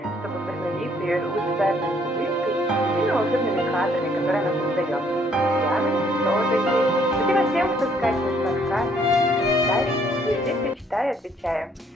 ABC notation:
X:1
M:3/4
L:1/16
Q:1/4=67
K:Fdor
V:1 name="Violin section"
c12- | c12 | c12- | c4 f2 e2 d2 c2 |]
V:2 name="Viola"
F12- | F12 | E12 | G12 |]
V:3 name="Cello"
E4 F4 F4 | E2 D2 C2 D2 E2 F2 | E2 D2 E2 C2 D2 E2 | F8- F2 B,2 |]
V:4 name="Grand piano"
b6 a2 a4 | g4 f4 z4 | g6 f2 g4 | a8 z4 |]
V:5 name="Grand piano" clef=bass
A,, C E, D, E, C E, D, E, C D C | A,, E, C B, E, C E, D, E, C D C | G,, C G, F, G, C G, F, G, C D C | F,, C C, B,, C, C C, B,, C, C D C |]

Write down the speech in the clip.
чтобы вдохновиться ее лучезарной улыбкой и теми волшебными кадрами, которые она создает. Я на них тоже есть. Спасибо всем, кто скачивает подкаст и пишет комментарии. Я везде все читаю и отвечаю.